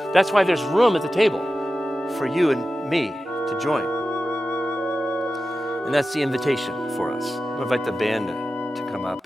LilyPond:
<<
  \new Staff \with { instrumentName = "Flute" } { \time 3/4 \key a \mixolydian \tempo 4 = 59 a''2. | cis'''2~ cis'''8 r8 | b''2. | }
  \new Staff \with { instrumentName = "Oboe" } { \time 3/4 \key a \mixolydian e''2. | fis''2.~ | fis''2~ fis''8 r8 | }
  \new Staff \with { instrumentName = "Clarinet" } { \time 3/4 \key a \mixolydian g'8 fis'8 g'4 e'8. r16 | ais'8. fis'16 ais'8 cis''8 ais'8 g'8 | fis'8 e'8 fis'4 r4 | }
  \new Staff \with { instrumentName = "French horn" } { \time 3/4 \key a \mixolydian d'4 cis'2 | e'2~ e'8 r8 | d'2. | }
  \new Staff \with { instrumentName = "Bassoon" } { \clef bass \time 3/4 \key a \mixolydian d2. | ais,2~ ais,8 r8 | b,2. | }
>>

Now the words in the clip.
That's why there's room at the table for you and me to join. And that's the invitation for us. I'm going to invite the band to, to come up